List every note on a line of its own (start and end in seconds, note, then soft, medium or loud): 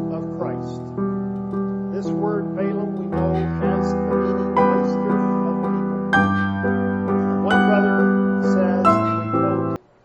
0.00 0.41 B2 soft
0.00 0.75 E3 soft
0.00 0.97 G3 soft
0.00 0.98 G4 soft
0.00 1.51 E5 soft
0.41 1.30 B2 soft
0.97 1.48 G3 soft
0.97 1.48 G4 soft
1.53 2.01 G3 soft
1.53 2.01 G4 soft
2.05 2.92 E3 soft
2.59 3.08 G3 soft
2.59 3.08 G4 soft
3.12 3.61 E2 medium
3.62 4.07 G3 soft
3.62 4.08 B3 soft
3.62 4.08 G4 soft
4.11 4.56 G3 soft
4.11 4.56 B3 soft
4.11 4.56 G4 soft
4.57 5.06 G3 soft
4.57 5.07 B3 soft
4.57 5.07 G4 soft
4.57 6.12 B4 medium
4.57 6.12 G5 medium
4.57 6.16 B5 medium
5.09 5.60 G3 soft
5.09 5.60 B3 soft
5.09 5.61 G4 medium
5.63 6.13 G3 soft
5.63 6.13 B3 soft
5.63 6.13 G4 soft
6.13 6.62 G2 medium
6.13 7.47 G5 medium
6.13 7.47 D6 medium
6.13 7.51 G6 medium
6.63 7.04 G3 soft
6.63 7.05 B3 soft
6.63 7.05 G4 soft
7.08 7.49 G3 soft
7.08 7.49 B3 soft
7.08 7.49 G4 soft
7.51 7.94 G3 soft
7.51 7.95 B3 soft
7.51 7.94 G4 medium
7.51 8.83 F#5 medium
7.51 8.86 F#6 medium
7.98 8.39 G3 soft
7.98 8.39 B3 soft
7.98 8.39 G4 soft
8.43 8.83 G3 soft
8.43 8.84 B3 soft
8.43 8.84 G4 soft
8.85 9.31 A2 medium
8.85 9.76 E5 medium
8.85 9.76 C6 medium
8.85 9.76 E6 medium
9.33 9.75 E3 soft
9.33 9.74 C4 soft
9.33 9.75 G4 soft